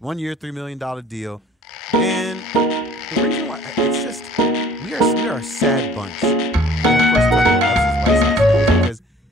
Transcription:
1.63 long guiro
1.93 D#4 F#4 A#4, high conga, short guiro
2.09 short guiro
2.24 long guiro
2.55 D#4 F#4 A#4, high conga, short guiro
2.70 short guiro
2.85 long guiro
3.16 C#4 F4 G#4, high conga, short guiro
3.31 short guiro
3.46 long guiro
3.77 C#4 F4 G#4, high conga, short guiro
3.94 short guiro
4.08 long guiro
4.38 D#4 F#4 A#4, high conga, short guiro
4.54 short guiro
4.71 long guiro
5.00 D#4 F#4 A#4, high conga, short guiro
5.16 short guiro
5.32 long guiro
5.61 C#4 F4 G#4, high conga, short guiro
5.77 short guiro
5.93 long guiro
6.22 C#4 F4 G#4, high conga, short guiro
6.39 short guiro
6.54 D#2, high timbale, long guiro
6.84 D#4 F#4 A#4 F#5, high conga, high timbale, short guiro
7.00 high conga, high timbale, short guiro
7.15 A#1 D#5, high timbale, long guiro
7.30 D#4 F#4 A#4 F#5
7.45 F#2 D#4 F#4 A#4, high conga, high timbale, short guiro
7.61 F5, high timbale, short guiro
7.76 C#2, high timbale, long guiro
8.06 C#4 F4 G#4 D#5, high conga, high timbale, short guiro
8.22 high conga, high timbale, short guiro
8.37 G#1 C#5, high timbale, long guiro
8.54 C#4 F4 G#4
8.68 F2 C#4 F4 G#4, high conga, high timbale, low timbale, short guiro
8.83 high timbale, short guiro

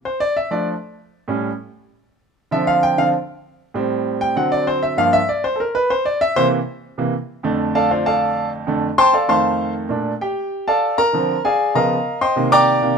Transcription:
0.05 C5
0.20 D5
0.37 E5
0.51 F3 A3 D4 D5
1.28 A2 G3 C#4
2.51 D3 F3 C4 E5
2.67 F5
2.83 G5
2.98 D3 F3 C4 F5
3.74 A2 G3 C4
4.21 G5
4.36 D3 F#3 C4 F#5
4.52 D5
4.67 C5
4.83 E5
4.97 G2 F3 A#3 F5
5.13 E5
5.29 D5
5.44 C5
5.56 A4
5.60 A#4
5.75 B4
5.90 C5
6.05 D5
6.21 E5
6.36 C3 E3 A#3 C5
6.98 C3 E3 A#3
7.43 F2 D3 A3
7.75 A4 D5 F5 A5
7.91 F4 C5 D5 F5
8.06 A4 D5 F5 A5
8.67 F2 D3 A3
8.98 C5 G5 A5 C6
9.13 A4 D5 F5 A5
9.28 F2 D#3 A3 C5 F5 A5 C6
9.89 A#2 A3 D4
10.21 G4 G5
10.68 A4 D5 F5 A5
10.98 A#4 A#5
11.13 D3 F3 C4
11.45 G#4 D5 F5 G#5
11.75 C#3 F3 B3 A#4 D#5 F5 A#5
12.21 C5 D#5 G5 C6
12.36 C3 D#3 A#3
12.52 D5 G5 A#5 D6
12.82 C3 D#3 A#3

